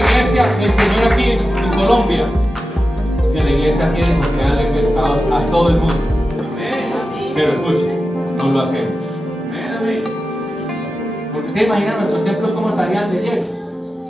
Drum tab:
HH |x-x-x-xx|x-xox-xx|x-x-x-xx|x-x-x---|
CP |----x---|----x---|----x---|----x---|
BD |o--o-o--|---o-o-o|o--o-o--|---o-o--|

HH |--------|--------|--------|--------|
CP |--------|--------|--------|--------|
BD |--------|--------|--------|--------|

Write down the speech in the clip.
iglesia del Señor aquí en Colombia? Que la iglesia tiene con que darle mercado a todo el mundo. Pero escuche, no lo hacemos. Porque usted imagina nuestros templos cómo estarían de llenos.